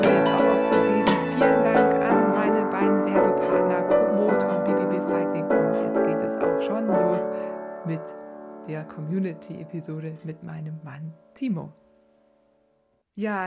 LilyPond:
<<
  \new Staff \with { instrumentName = "Steel-string acoustic guitar" } { \time 6/8 \key d \major \tempo 4. = 46 g''16 b''4.~ b''16 r4 | r2. | r2. | r2. |
r2. | }
  \new Staff \with { instrumentName = "String section" } { \time 6/8 \key d \major <cis' b' a''>2. | r2. | r2. | r2. |
r2. | }
  \new Staff \with { instrumentName = "Felt piano" } { \time 6/8 \key d \major << { <e cis'>2 g''8 fis''8 | r4. a'4 d''8 | r2. | d''2.~ |
d''2. | } \\ { <a b'>8 <a cis' b'>8 <a cis' b'>4 <a cis' b'>8 <a cis' b'>8 | <g d' a'>8 <g d' a'>8 <g d' a'>8 <fis d' b'>8 <fis d' b'>8 <fis d' b'>8 | <g d' b'>8 <g d' b'>8 <g d' b'>8 <a cis' b'>8 <a cis' g'>8 <a cis' b'>8 | <fis d' a'>2.~ |
<fis d' a'>2. | } >> }
  \new Staff \with { instrumentName = "Felt piano" } { \clef bass \time 6/8 \key d \major <a,, a,>2. | <g,, g,>4. <fis,, fis,>4. | <g,, g,>4. <a,, a,>4. | d,2.~ |
d,2. | }
  \new Staff \with { instrumentName = "Fingered electric bass" } { \clef bass \time 6/8 \key d \major a,,8 r8 a,8 e,4. | r2. | r2. | r2. |
r2. | }
  \new DrumStaff \with { instrumentName = "Drums" } \drummode { \time 6/8 <hh bd>8 hh8 hh8 <hh bd ss>8 hh8 hh8 | r4. r4. | r4. r4. | r4. r4. |
r4. r4. | }
>>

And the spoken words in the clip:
höre jetzt auch auf zu reden. Vielen Dank an meine beiden Werbepartner Komoot und BBB Cycling. Und jetzt geht es auch schon los mit der Community-Episode mit meinem Mann Timo. Ja,